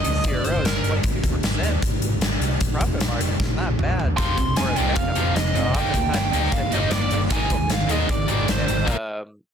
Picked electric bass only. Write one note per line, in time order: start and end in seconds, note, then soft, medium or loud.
0.06 0.20 D2 medium
0.24 0.39 G1 medium
0.45 0.59 G1 medium
0.64 0.78 G1 medium
0.83 0.98 G1 medium
1.04 1.18 G#1 medium
1.24 1.38 D#2 medium
1.43 1.57 G#1 medium
1.61 1.76 D#2 medium
1.82 1.96 G#1 medium
2.00 2.15 G#1 medium
2.21 2.35 G#1 medium
2.40 2.55 C2 medium
2.61 2.75 A#1 medium
2.80 2.94 F1 medium
3.00 3.14 A#1 loud
3.20 3.34 F1 medium
3.40 3.54 A#1 medium
3.60 3.74 A#1 medium
3.80 3.93 A#1 medium
3.99 4.13 D#2 medium
4.18 4.32 F1 medium
4.37 4.51 C2 medium
4.59 4.72 F1 medium
4.79 4.92 C2 medium
4.97 5.11 F1 medium
5.16 5.30 F1 medium
5.36 5.50 F1 medium
5.55 5.69 F#1 medium
5.75 5.89 G1 medium
5.94 6.08 D2 medium
6.13 6.27 G1 medium
6.32 6.47 D2 medium
6.52 6.67 G1 medium
6.72 6.86 G1 medium
6.92 7.06 G1 medium
7.11 7.25 G1 medium
7.31 7.45 G#1 medium
7.50 7.64 D#2 medium
7.69 7.83 G#1 medium
7.90 8.04 D#2 medium
8.09 8.23 G#1 medium
8.29 8.43 G#1 medium
8.48 8.62 G#1 medium
8.69 8.83 G#1 medium
8.87 8.99 A#1 medium